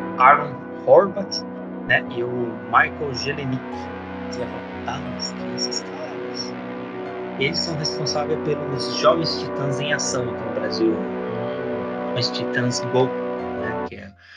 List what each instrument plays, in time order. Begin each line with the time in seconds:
Already playing: synth drone B1 F#2, ambient pad B3 E4 B4 F#5 G5
0.60 synth drone B1 F#2, ambient pad B3, singing bowl F#4
1.80 ambient pad F#4
4.45 ambient pad D5
10.01 soft synth lead A4
11.79 soft synth lead B4
12.37 soft synth lead B4
13.56 soft synth lead A4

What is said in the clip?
Aaron Horvath, né? E o Michael Jelenic. Você vai falar, tá, mas quem é esses caras? Eles são responsáveis pelos Jovens Titãs em Ação aqui no Brasil. Hum. Jovens Titãs Go, né? Que é,